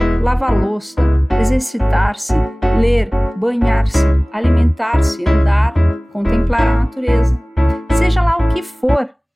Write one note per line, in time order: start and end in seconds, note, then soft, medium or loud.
0.00 0.38 E1 loud
0.00 0.12 G#3 medium
0.00 0.12 B3 medium
0.00 0.12 E4 loud
0.48 0.61 G#1 medium
0.48 0.62 G#3 medium
0.48 0.62 B3 medium
0.48 0.62 E4 medium
0.97 1.24 C#2 medium
0.97 1.11 G#3 medium
0.97 1.11 B3 medium
0.97 1.11 E4 medium
1.30 1.57 F#1 loud
1.30 1.44 A3 medium
1.30 1.44 C#4 medium
1.30 1.44 F#4 loud
1.79 2.06 G#1 loud
1.79 1.93 A3 medium
1.79 1.93 C#4 medium
1.79 1.94 F#4 medium
2.29 2.43 A1 medium
2.29 2.43 A3 medium
2.29 2.43 C#4 medium
2.29 2.43 F#4 medium
2.62 3.02 F#1 loud
2.62 2.76 A3 medium
2.62 2.76 C#4 medium
2.62 2.76 F#4 loud
3.11 3.25 F#1 medium
3.11 3.25 A3 medium
3.11 3.25 C#4 medium
3.11 3.26 F#4 medium
3.61 3.88 G#1 loud
3.61 3.75 A3 medium
3.61 3.75 C#4 medium
3.61 3.75 F#4 medium
3.94 4.21 C#2 loud
3.94 4.08 G#3 medium
3.94 4.08 C#4 medium
3.94 4.08 E4 loud
4.43 4.70 D#2 medium
4.43 4.57 G#3 medium
4.43 4.57 C#4 medium
4.43 4.58 E4 medium
4.93 5.06 C#2 medium
4.93 5.07 G#3 medium
4.93 5.07 C#4 medium
4.93 5.07 E4 medium
5.26 5.66 C#2 loud
5.26 5.40 G#3 medium
5.26 5.40 C#4 medium
5.26 5.40 E4 loud
5.75 5.89 E2 medium
5.75 5.89 G#3 medium
5.75 5.89 C#4 medium
5.75 5.89 E4 medium
6.25 6.52 E1 medium
6.25 6.38 G#3 medium
6.25 6.39 C#4 medium
6.25 6.39 E4 medium
6.58 6.84 A1 loud
6.58 6.72 A3 medium
6.58 6.72 C#4 medium
6.58 6.72 E4 loud
7.07 7.34 B1 medium
7.07 7.21 A3 medium
7.07 7.21 C#4 medium
7.07 7.21 E4 medium
7.57 7.70 C#2 medium
7.57 7.70 A3 medium
7.57 7.71 C#4 medium
7.57 7.71 E4 medium
7.89 8.29 A1 loud
7.89 8.03 A3 medium
7.89 8.04 C#4 medium
7.89 8.04 E4 loud
8.39 8.52 A1 medium
8.39 8.53 A3 medium
8.39 8.53 C#4 medium
8.39 8.53 E4 medium
8.88 8.97 B1 loud
8.88 8.97 A3 medium
8.88 8.97 C#4 medium
8.88 8.97 E4 medium